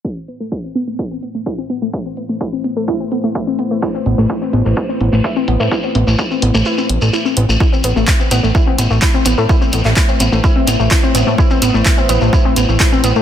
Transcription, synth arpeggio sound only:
X:1
M:4/4
L:1/16
Q:1/4=127
K:Am
V:1 name="Synth arpeggio sound"
E C B, A, E C B, A, E C B, A, E C B, A, | E C B, A, E C B, A, E C B, A, E C B, A, | E C B, A, E C B, A, E C B, A, E C B, A, | E C B, A, E C B, A, E C B, A, E C B, A, |
E C B, A, E C B, A, E C B, A, E C B, A, | E C B, A, E C B, A, E C B, A, E C B, A, | E C B, A, E C B, A, E C B, A, E C B, A, |]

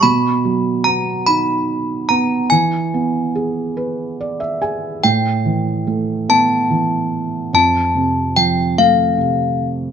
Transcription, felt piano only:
X:1
M:6/8
L:1/16
Q:3/8=48
K:Am
V:1 name="Felt piano"
z12 | z8 d e ^g2 | z12 | z12 |]
V:2 name="Felt piano" clef=bass
B,,2 ^F,2 B,2 ^D4 B,2 | E,2 B,2 ^G2 B4 G2 | A,,2 E,2 A,2 B,2 E,4 | F,,2 C,2 F,2 A,2 C,4 |]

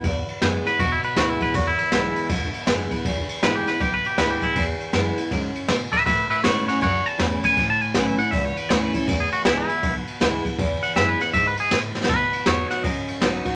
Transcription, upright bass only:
X:1
M:4/4
L:1/8
Q:"Swing" 1/4=159
K:E
V:1 name="Upright bass" clef=bass
E,, z F,, z E,, z =D,, z | E,, z B,,, z E,,, z F,,, z | E,,, z G,,, z B,,, z =D,, z | E,, z F,, z G,, z B,, z |
A,, z G,, z F,, z E,, z | A,,, z B,,, z C,, z =D,, z | E,, z C,, z B,,, z =D,, z | E,, z F,, z G,, z A,, z |
B,, z E,, z3 B,,, z |]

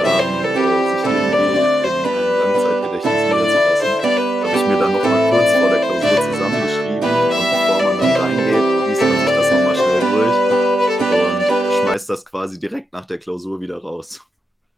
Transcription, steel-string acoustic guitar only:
X:1
M:2/4
L:1/8
Q:"Swing" 1/4=120
K:G
V:1 name="Steel-string acoustic guitar"
[C,E,G,CG]2 [E,G,CG]2 | [D,,A,,D,G,CG]2 [D,A,CF]2 | [G,B,DG]2 [G,B,DG] [B,DG] | [D,,A,,D,DEA]2 [D,DEA] [D,DEA] |
[G,B,DG]2 [G,B,DG] [B,DG] | [A,,E,A,CE]2 [E,A,CE]2 | [D,,A,,D,A,DF]2 [D,A,DF]2 | [E,G,B,G]2 [E,G,B,G]2 |
[C,E,G,CG]2 [E,G,CG] [G,CG] | [D,,A,,D,A,CG]2 [D,A,CF] [D,A,CF] | [G,B,DG]2 [G,B,DG]2 | [G,B,DG]2 [G,B,DG]2 |]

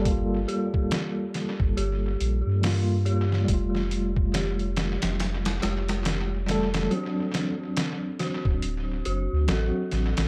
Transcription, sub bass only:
X:1
M:4/4
L:1/16
Q:"Swing 16ths" 1/4=70
K:Gm
V:1 name="Sub bass" clef=bass
G,,,2 z4 z G,,, G,,,2 B,,, G,,4- G,, | F,,,6- F,,, F,,,3 F,,,6 | z6 z D,,, D,,,2 ^F,,, D,, A,,, z A,,, A,,, |]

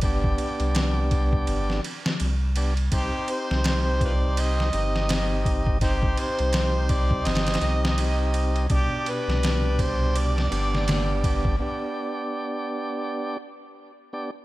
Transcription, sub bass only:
X:1
M:4/4
L:1/16
Q:"Swing 16ths" 1/4=83
K:Cm
V:1 name="Sub bass" clef=bass
G,,,2 z C,,4- C,, G,,,2 z2 C,,4 | C,, z2 C,,6- C,, G,,,6- | G,,,2 z C,,4- C,, G,,,2 C,,6 | C,, z2 C,,6- C,, G,,,6 |
z16 |]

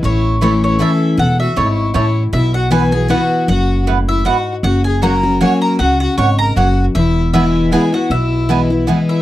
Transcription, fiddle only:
X:1
M:3/4
L:1/16
Q:"Swing" 1/4=156
K:Alyd
V:1 name="Fiddle"
E4 E2 E2 A4 | A2 F2 E4 E3 z | E2 F2 B2 G2 F4 | F4 z2 E2 F3 z |
F2 G2 ^A4 c2 A2 | F2 F2 c2 ^A2 F3 z | E4 E4 G2 F2 | E8 z2 E2 |]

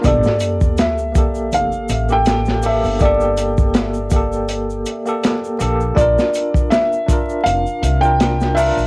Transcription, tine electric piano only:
X:1
M:4/4
L:1/16
Q:"Swing 16ths" 1/4=81
K:Gdor
V:1 name="Tine electric piano"
[B,GA]6 [B,GA]4- [B,GA] [B,GA]3 [B,GA]2 | [B,GA]6 [B,GA]4- [B,GA] [B,GA]3 [B,GA]2 | [DFB]6 [DFB]4- [DFB] [DFB]3 [DFB]2 |]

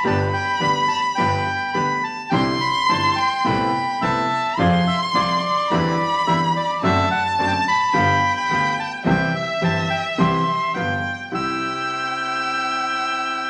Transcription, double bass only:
X:1
M:4/4
L:1/8
Q:1/4=107
K:C
V:1 name="Double bass" clef=bass
G,,, z D,, z G,,, z D,, z | C,, z G,,, z C,, z C,, z | F,, z C,, z E,, z E,, z | ^F,,, z F,,, z G,,, z D,, z |
C,, z G,,, z C,, z G,,, z | C,, z6 z |]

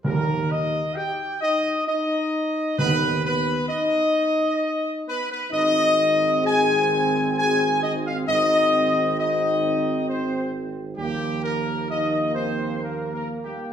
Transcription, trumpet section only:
X:1
M:3/4
L:1/16
Q:1/4=66
K:Ab
V:1 name="Trumpet section"
B2 e2 g2 e2 e4 | =B2 B2 ^d6 B B | e4 a4 a2 e f | e4 e4 c2 z2 |
G2 B2 e2 c2 (3B2 B2 G2 |]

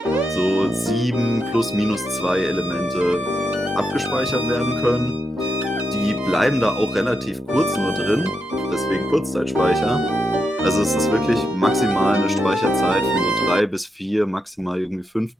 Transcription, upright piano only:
X:1
M:2/4
L:1/16
Q:1/4=115
K:none
V:1 name="Upright piano"
[_B,_EG]2 z [B,E_B] z2 [B,EF] z | [C_EG]8- | [C_EG]8 | [_B,DG]8 |
[_B,_EG]8 | [C_EG]8- | [C_EG]8 | [_B,DG]8 |
[C_EG]8 | [_B,_EG]2 z [B,EG] z2 [B,EG] z | [_B,_E_B]2 z [B,EG] z2 [B,EG] z | [C_EG]2 z [CE^F] z2 [CEG] z |
[C_EG]2 z [CEG] z2 [CEG] z |]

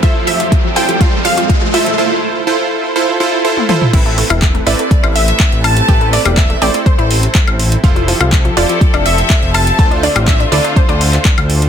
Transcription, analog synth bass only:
X:1
M:4/4
L:1/16
Q:1/4=123
K:Am
V:1 name="Analog synth bass" clef=bass
z16 | z16 | A,,,2 z E,,,2 z A,,, z2 A,,,2 z2 A,,,2 z | A,,,2 z E,,,2 z A,,, z2 A,,,2 z2 A,,,2 z |
F,,,2 z C,,2 z F,,, z2 F,,,2 z2 F,,,2 z | D,,2 z A,,,2 z D,, z2 D,,2 z2 D,,2 z |]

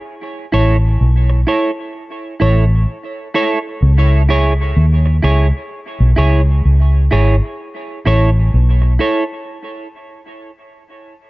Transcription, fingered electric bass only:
X:1
M:4/4
L:1/16
Q:"Swing 16ths" 1/4=64
K:Alyd
V:1 name="Fingered electric bass" clef=bass
z2 A,,,2 B,,,2 z4 A,,,2 z4 | C,,4 D,,2 C,, z2 B,,, C,,2 C,,2 G,,, z | z2 A,,,2 B,,,2 z8 z2 |]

